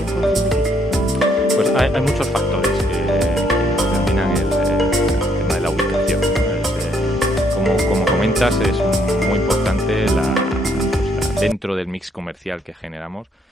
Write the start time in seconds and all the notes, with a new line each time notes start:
Already playing: A1 A3 C4 G4
0.08 G4, cabasa
0.23 D5
0.36 A1, cabasa
0.51 A4, kick, cabasa
0.64 E4, cabasa
0.91 E1 G3 C4 G4, kick, cabasa
0.95 E4
1.08 C2, cabasa
1.21 D5, cross-stick, cabasa
1.37 A4
1.50 A4, cabasa
1.65 G4, cabasa
1.78 G1 G3 D4 A#4 A5, kick, cabasa
1.94 A#4
2.07 F4, kick, cabasa
2.22 cabasa
2.36 C5, cabasa
2.64 G1 G4, cross-stick, cabasa
2.80 kick, cabasa
2.93 G4, cabasa
3.08 D5
3.21 G3 C4 F4, kick, cabasa
3.37 A#4, cabasa
3.50 A#1 F4, cross-stick, cabasa
3.79 G1 C5, cabasa
3.92 G3 C4 F4, cabasa
4.07 G4, kick, cabasa
4.21 G3 C4 F4
4.36 G4, kick, cabasa
4.51 D5, cabasa
4.65 cabasa
4.80 A#4
4.93 G1 F4, cabasa
5.08 kick, cabasa
5.21 C5, cabasa
5.50 A#1 G4, kick, cabasa
5.66 cabasa
5.78 G1 G4, cross-stick, cabasa
5.94 D5
6.08 G1, cabasa
6.22 A#4, cabasa
6.35 A1 A3 C4 E4 G4, kick, cabasa
6.64 C5, kick, cabasa
6.80 cabasa
6.93 G4, cabasa
7.22 A1 G4, cross-stick, cabasa
7.37 D5, kick, cabasa
7.50 cabasa
7.66 A4
7.77 G3 C4 E4, kick, cabasa
7.94 cabasa
8.07 C2 C5, cross-stick, cabasa
8.36 A1 G4, cabasa
8.50 G3 C4 E4, cabasa
8.64 G4, kick, cabasa
8.80 D5
8.93 kick, cabasa
9.08 A4, cabasa
9.22 E4, cabasa
9.50 A1 C5, cabasa
9.66 kick, cabasa
9.79 G4, cabasa
10.05 C2 G3 C4 E4 G4, kick, cabasa
10.23 G4, cabasa
10.36 cross-stick, cabasa
10.51 G4, kick
10.65 E1 E4, cabasa
10.80 G4, cabasa
10.93 G1 G3 D4 G4 A#4 A5, kick, cabasa
11.22 G4, kick, cabasa
11.37 D5, cabasa